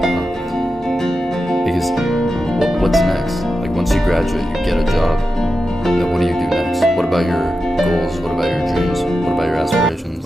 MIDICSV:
0, 0, Header, 1, 3, 480
1, 0, Start_track
1, 0, Key_signature, -1, "major"
1, 0, Tempo, 645856
1, 17, Time_signature, 6, 3, 24, 8
1, 7351, End_track
2, 0, Start_track
2, 0, Title_t, "Five-string banjo"
2, 0, Program_c, 0, 105
2, 24, Note_on_c, 0, 77, 71
2, 952, Note_off_c, 0, 77, 0
2, 1466, Note_on_c, 0, 70, 53
2, 1942, Note_on_c, 0, 74, 57
2, 1957, Note_off_c, 0, 70, 0
2, 2177, Note_off_c, 0, 74, 0
2, 2180, Note_on_c, 0, 76, 60
2, 2870, Note_off_c, 0, 76, 0
2, 2903, Note_on_c, 0, 74, 57
2, 3376, Note_off_c, 0, 74, 0
2, 3379, Note_on_c, 0, 72, 57
2, 3623, Note_on_c, 0, 70, 57
2, 3627, Note_off_c, 0, 72, 0
2, 4132, Note_off_c, 0, 70, 0
2, 4350, Note_on_c, 0, 69, 57
2, 4839, Note_off_c, 0, 69, 0
2, 4843, Note_on_c, 0, 72, 60
2, 5056, Note_off_c, 0, 72, 0
2, 5070, Note_on_c, 0, 76, 67
2, 5784, Note_off_c, 0, 76, 0
2, 5787, Note_on_c, 0, 74, 63
2, 6260, Note_off_c, 0, 74, 0
2, 6263, Note_on_c, 0, 72, 58
2, 6509, Note_off_c, 0, 72, 0
2, 6511, Note_on_c, 0, 69, 58
2, 7016, Note_off_c, 0, 69, 0
2, 7234, Note_on_c, 0, 70, 59
2, 7351, Note_off_c, 0, 70, 0
2, 7351, End_track
3, 0, Start_track
3, 0, Title_t, "Steel-string acoustic guitar"
3, 0, Program_c, 1, 25
3, 12, Note_on_c, 1, 53, 52
3, 21, Note_on_c, 1, 60, 58
3, 25, Note_on_c, 1, 65, 61
3, 27, Note_on_c, 1, 69, 57
3, 242, Note_off_c, 1, 53, 0
3, 249, Note_off_c, 1, 60, 0
3, 251, Note_on_c, 1, 53, 45
3, 255, Note_off_c, 1, 65, 0
3, 258, Note_on_c, 1, 60, 44
3, 262, Note_off_c, 1, 69, 0
3, 264, Note_on_c, 1, 65, 53
3, 271, Note_on_c, 1, 69, 45
3, 364, Note_off_c, 1, 69, 0
3, 373, Note_off_c, 1, 65, 0
3, 373, Note_on_c, 1, 69, 37
3, 374, Note_off_c, 1, 53, 0
3, 378, Note_off_c, 1, 60, 0
3, 382, Note_on_c, 1, 65, 33
3, 394, Note_on_c, 1, 60, 30
3, 603, Note_off_c, 1, 69, 0
3, 612, Note_on_c, 1, 69, 43
3, 613, Note_off_c, 1, 65, 0
3, 621, Note_on_c, 1, 65, 38
3, 626, Note_off_c, 1, 60, 0
3, 634, Note_on_c, 1, 60, 33
3, 735, Note_off_c, 1, 60, 0
3, 735, Note_off_c, 1, 69, 0
3, 736, Note_on_c, 1, 53, 64
3, 738, Note_off_c, 1, 65, 0
3, 743, Note_on_c, 1, 60, 66
3, 746, Note_on_c, 1, 65, 66
3, 752, Note_on_c, 1, 69, 61
3, 964, Note_off_c, 1, 53, 0
3, 973, Note_off_c, 1, 60, 0
3, 973, Note_on_c, 1, 53, 48
3, 980, Note_off_c, 1, 65, 0
3, 982, Note_on_c, 1, 60, 51
3, 985, Note_off_c, 1, 69, 0
3, 989, Note_on_c, 1, 65, 49
3, 993, Note_on_c, 1, 69, 58
3, 1081, Note_off_c, 1, 69, 0
3, 1090, Note_on_c, 1, 69, 42
3, 1092, Note_off_c, 1, 65, 0
3, 1096, Note_off_c, 1, 53, 0
3, 1100, Note_off_c, 1, 60, 0
3, 1101, Note_on_c, 1, 65, 43
3, 1111, Note_on_c, 1, 60, 33
3, 1326, Note_off_c, 1, 69, 0
3, 1335, Note_off_c, 1, 65, 0
3, 1335, Note_on_c, 1, 69, 42
3, 1344, Note_on_c, 1, 65, 35
3, 1345, Note_off_c, 1, 60, 0
3, 1355, Note_on_c, 1, 60, 35
3, 1453, Note_on_c, 1, 46, 48
3, 1457, Note_off_c, 1, 69, 0
3, 1459, Note_off_c, 1, 60, 0
3, 1459, Note_on_c, 1, 50, 49
3, 1460, Note_off_c, 1, 65, 0
3, 1462, Note_on_c, 1, 53, 47
3, 1462, Note_on_c, 1, 58, 49
3, 1463, Note_on_c, 1, 62, 59
3, 1467, Note_on_c, 1, 70, 56
3, 1684, Note_off_c, 1, 53, 0
3, 1693, Note_on_c, 1, 53, 41
3, 1694, Note_off_c, 1, 58, 0
3, 1696, Note_off_c, 1, 46, 0
3, 1699, Note_off_c, 1, 50, 0
3, 1701, Note_off_c, 1, 62, 0
3, 1703, Note_off_c, 1, 70, 0
3, 1703, Note_on_c, 1, 58, 43
3, 1711, Note_on_c, 1, 62, 40
3, 1717, Note_on_c, 1, 70, 44
3, 1809, Note_off_c, 1, 70, 0
3, 1816, Note_off_c, 1, 53, 0
3, 1817, Note_off_c, 1, 62, 0
3, 1818, Note_on_c, 1, 70, 35
3, 1821, Note_off_c, 1, 58, 0
3, 1826, Note_on_c, 1, 62, 32
3, 1833, Note_on_c, 1, 58, 27
3, 1841, Note_on_c, 1, 53, 27
3, 2046, Note_off_c, 1, 70, 0
3, 2053, Note_off_c, 1, 62, 0
3, 2055, Note_on_c, 1, 70, 31
3, 2062, Note_off_c, 1, 58, 0
3, 2062, Note_on_c, 1, 62, 30
3, 2068, Note_off_c, 1, 53, 0
3, 2070, Note_on_c, 1, 58, 30
3, 2077, Note_on_c, 1, 53, 29
3, 2170, Note_off_c, 1, 53, 0
3, 2173, Note_on_c, 1, 46, 54
3, 2174, Note_off_c, 1, 58, 0
3, 2175, Note_off_c, 1, 62, 0
3, 2176, Note_on_c, 1, 50, 51
3, 2177, Note_off_c, 1, 70, 0
3, 2179, Note_on_c, 1, 53, 51
3, 2183, Note_on_c, 1, 58, 49
3, 2184, Note_on_c, 1, 62, 54
3, 2189, Note_on_c, 1, 70, 55
3, 2403, Note_off_c, 1, 53, 0
3, 2412, Note_on_c, 1, 53, 38
3, 2413, Note_off_c, 1, 58, 0
3, 2416, Note_off_c, 1, 46, 0
3, 2418, Note_off_c, 1, 50, 0
3, 2420, Note_off_c, 1, 62, 0
3, 2422, Note_on_c, 1, 58, 40
3, 2424, Note_off_c, 1, 70, 0
3, 2428, Note_on_c, 1, 62, 47
3, 2434, Note_on_c, 1, 70, 44
3, 2524, Note_off_c, 1, 70, 0
3, 2531, Note_off_c, 1, 62, 0
3, 2533, Note_on_c, 1, 70, 39
3, 2536, Note_off_c, 1, 53, 0
3, 2538, Note_off_c, 1, 58, 0
3, 2540, Note_on_c, 1, 62, 35
3, 2547, Note_on_c, 1, 58, 30
3, 2554, Note_on_c, 1, 53, 32
3, 2769, Note_off_c, 1, 70, 0
3, 2774, Note_off_c, 1, 62, 0
3, 2778, Note_on_c, 1, 70, 32
3, 2783, Note_off_c, 1, 58, 0
3, 2783, Note_on_c, 1, 62, 33
3, 2787, Note_off_c, 1, 53, 0
3, 2791, Note_on_c, 1, 58, 31
3, 2795, Note_on_c, 1, 53, 27
3, 2890, Note_on_c, 1, 43, 52
3, 2891, Note_off_c, 1, 58, 0
3, 2894, Note_off_c, 1, 62, 0
3, 2895, Note_off_c, 1, 53, 0
3, 2895, Note_off_c, 1, 70, 0
3, 2896, Note_on_c, 1, 50, 50
3, 2898, Note_on_c, 1, 55, 49
3, 2900, Note_on_c, 1, 58, 56
3, 2903, Note_on_c, 1, 62, 59
3, 2904, Note_on_c, 1, 70, 55
3, 3127, Note_off_c, 1, 55, 0
3, 3132, Note_off_c, 1, 58, 0
3, 3135, Note_off_c, 1, 43, 0
3, 3136, Note_on_c, 1, 55, 41
3, 3138, Note_off_c, 1, 50, 0
3, 3138, Note_off_c, 1, 62, 0
3, 3140, Note_on_c, 1, 58, 44
3, 3142, Note_off_c, 1, 70, 0
3, 3147, Note_on_c, 1, 62, 43
3, 3155, Note_on_c, 1, 70, 43
3, 3244, Note_off_c, 1, 70, 0
3, 3251, Note_off_c, 1, 62, 0
3, 3253, Note_on_c, 1, 70, 31
3, 3258, Note_off_c, 1, 55, 0
3, 3260, Note_off_c, 1, 58, 0
3, 3260, Note_on_c, 1, 62, 30
3, 3268, Note_on_c, 1, 58, 28
3, 3272, Note_on_c, 1, 55, 28
3, 3480, Note_off_c, 1, 70, 0
3, 3487, Note_off_c, 1, 62, 0
3, 3489, Note_on_c, 1, 70, 36
3, 3494, Note_off_c, 1, 58, 0
3, 3496, Note_on_c, 1, 62, 32
3, 3500, Note_off_c, 1, 55, 0
3, 3502, Note_on_c, 1, 58, 31
3, 3509, Note_on_c, 1, 55, 28
3, 3606, Note_off_c, 1, 55, 0
3, 3609, Note_on_c, 1, 43, 52
3, 3610, Note_off_c, 1, 58, 0
3, 3613, Note_off_c, 1, 62, 0
3, 3615, Note_off_c, 1, 70, 0
3, 3615, Note_on_c, 1, 50, 55
3, 3615, Note_on_c, 1, 55, 52
3, 3619, Note_on_c, 1, 58, 58
3, 3622, Note_on_c, 1, 62, 56
3, 3624, Note_on_c, 1, 70, 57
3, 3840, Note_off_c, 1, 55, 0
3, 3847, Note_off_c, 1, 58, 0
3, 3849, Note_on_c, 1, 55, 42
3, 3855, Note_off_c, 1, 43, 0
3, 3855, Note_off_c, 1, 62, 0
3, 3856, Note_off_c, 1, 70, 0
3, 3856, Note_on_c, 1, 58, 44
3, 3858, Note_off_c, 1, 50, 0
3, 3863, Note_on_c, 1, 62, 48
3, 3865, Note_on_c, 1, 70, 44
3, 3964, Note_off_c, 1, 70, 0
3, 3972, Note_off_c, 1, 62, 0
3, 3973, Note_on_c, 1, 70, 37
3, 3975, Note_off_c, 1, 55, 0
3, 3978, Note_off_c, 1, 58, 0
3, 3981, Note_on_c, 1, 62, 36
3, 3989, Note_on_c, 1, 58, 33
3, 3993, Note_on_c, 1, 55, 34
3, 4206, Note_off_c, 1, 70, 0
3, 4213, Note_off_c, 1, 62, 0
3, 4215, Note_on_c, 1, 70, 34
3, 4221, Note_off_c, 1, 58, 0
3, 4222, Note_on_c, 1, 62, 34
3, 4227, Note_off_c, 1, 55, 0
3, 4230, Note_on_c, 1, 58, 30
3, 4235, Note_on_c, 1, 55, 28
3, 4331, Note_off_c, 1, 55, 0
3, 4334, Note_on_c, 1, 53, 47
3, 4338, Note_off_c, 1, 70, 0
3, 4339, Note_off_c, 1, 58, 0
3, 4341, Note_off_c, 1, 62, 0
3, 4342, Note_on_c, 1, 60, 54
3, 4344, Note_on_c, 1, 65, 55
3, 4351, Note_on_c, 1, 69, 59
3, 4574, Note_off_c, 1, 53, 0
3, 4581, Note_off_c, 1, 60, 0
3, 4582, Note_off_c, 1, 65, 0
3, 4583, Note_on_c, 1, 53, 43
3, 4586, Note_off_c, 1, 69, 0
3, 4590, Note_on_c, 1, 60, 41
3, 4596, Note_on_c, 1, 65, 42
3, 4600, Note_on_c, 1, 69, 48
3, 4684, Note_off_c, 1, 69, 0
3, 4693, Note_on_c, 1, 69, 34
3, 4697, Note_off_c, 1, 65, 0
3, 4701, Note_off_c, 1, 53, 0
3, 4705, Note_off_c, 1, 60, 0
3, 4706, Note_on_c, 1, 65, 31
3, 4714, Note_on_c, 1, 60, 28
3, 4924, Note_off_c, 1, 69, 0
3, 4933, Note_on_c, 1, 69, 34
3, 4934, Note_off_c, 1, 65, 0
3, 4943, Note_on_c, 1, 65, 32
3, 4944, Note_off_c, 1, 60, 0
3, 4953, Note_on_c, 1, 60, 33
3, 5051, Note_off_c, 1, 60, 0
3, 5052, Note_on_c, 1, 53, 53
3, 5055, Note_off_c, 1, 65, 0
3, 5057, Note_off_c, 1, 69, 0
3, 5060, Note_on_c, 1, 60, 53
3, 5064, Note_on_c, 1, 65, 61
3, 5067, Note_on_c, 1, 69, 61
3, 5280, Note_off_c, 1, 53, 0
3, 5289, Note_on_c, 1, 53, 44
3, 5292, Note_off_c, 1, 60, 0
3, 5298, Note_off_c, 1, 65, 0
3, 5301, Note_on_c, 1, 60, 42
3, 5304, Note_off_c, 1, 69, 0
3, 5307, Note_on_c, 1, 65, 45
3, 5312, Note_on_c, 1, 69, 48
3, 5405, Note_off_c, 1, 69, 0
3, 5414, Note_on_c, 1, 69, 36
3, 5415, Note_off_c, 1, 53, 0
3, 5419, Note_off_c, 1, 65, 0
3, 5421, Note_off_c, 1, 60, 0
3, 5428, Note_on_c, 1, 65, 34
3, 5433, Note_on_c, 1, 60, 30
3, 5642, Note_off_c, 1, 69, 0
3, 5651, Note_on_c, 1, 69, 35
3, 5654, Note_off_c, 1, 65, 0
3, 5661, Note_off_c, 1, 60, 0
3, 5663, Note_on_c, 1, 65, 30
3, 5670, Note_on_c, 1, 60, 31
3, 5774, Note_off_c, 1, 60, 0
3, 5776, Note_off_c, 1, 69, 0
3, 5777, Note_on_c, 1, 53, 57
3, 5779, Note_off_c, 1, 65, 0
3, 5783, Note_on_c, 1, 60, 58
3, 5788, Note_on_c, 1, 65, 56
3, 5791, Note_on_c, 1, 69, 61
3, 6006, Note_off_c, 1, 53, 0
3, 6011, Note_off_c, 1, 60, 0
3, 6015, Note_on_c, 1, 53, 40
3, 6020, Note_on_c, 1, 60, 43
3, 6021, Note_off_c, 1, 65, 0
3, 6024, Note_off_c, 1, 69, 0
3, 6030, Note_on_c, 1, 65, 42
3, 6033, Note_on_c, 1, 69, 43
3, 6125, Note_off_c, 1, 69, 0
3, 6134, Note_on_c, 1, 69, 31
3, 6136, Note_off_c, 1, 65, 0
3, 6138, Note_off_c, 1, 53, 0
3, 6140, Note_off_c, 1, 60, 0
3, 6145, Note_on_c, 1, 65, 29
3, 6155, Note_on_c, 1, 60, 28
3, 6368, Note_off_c, 1, 69, 0
3, 6377, Note_off_c, 1, 65, 0
3, 6377, Note_on_c, 1, 69, 31
3, 6386, Note_off_c, 1, 60, 0
3, 6386, Note_on_c, 1, 65, 32
3, 6395, Note_on_c, 1, 60, 28
3, 6492, Note_off_c, 1, 60, 0
3, 6498, Note_off_c, 1, 65, 0
3, 6499, Note_off_c, 1, 69, 0
3, 6499, Note_on_c, 1, 53, 51
3, 6501, Note_on_c, 1, 60, 49
3, 6507, Note_on_c, 1, 65, 55
3, 6514, Note_on_c, 1, 69, 58
3, 6728, Note_off_c, 1, 53, 0
3, 6737, Note_off_c, 1, 60, 0
3, 6737, Note_on_c, 1, 53, 44
3, 6744, Note_off_c, 1, 65, 0
3, 6746, Note_on_c, 1, 60, 44
3, 6747, Note_off_c, 1, 69, 0
3, 6751, Note_on_c, 1, 65, 44
3, 6756, Note_on_c, 1, 69, 46
3, 6842, Note_off_c, 1, 69, 0
3, 6851, Note_on_c, 1, 69, 34
3, 6853, Note_off_c, 1, 65, 0
3, 6858, Note_off_c, 1, 53, 0
3, 6862, Note_on_c, 1, 65, 32
3, 6863, Note_off_c, 1, 60, 0
3, 6874, Note_on_c, 1, 60, 30
3, 7083, Note_off_c, 1, 69, 0
3, 7092, Note_on_c, 1, 69, 35
3, 7094, Note_off_c, 1, 65, 0
3, 7103, Note_on_c, 1, 65, 32
3, 7104, Note_off_c, 1, 60, 0
3, 7112, Note_on_c, 1, 60, 25
3, 7214, Note_on_c, 1, 46, 49
3, 7216, Note_off_c, 1, 69, 0
3, 7219, Note_on_c, 1, 50, 46
3, 7221, Note_off_c, 1, 60, 0
3, 7221, Note_off_c, 1, 65, 0
3, 7223, Note_on_c, 1, 53, 52
3, 7224, Note_on_c, 1, 58, 50
3, 7224, Note_on_c, 1, 62, 51
3, 7229, Note_on_c, 1, 70, 58
3, 7351, Note_off_c, 1, 46, 0
3, 7351, Note_off_c, 1, 50, 0
3, 7351, Note_off_c, 1, 53, 0
3, 7351, Note_off_c, 1, 58, 0
3, 7351, Note_off_c, 1, 62, 0
3, 7351, Note_off_c, 1, 70, 0
3, 7351, End_track
0, 0, End_of_file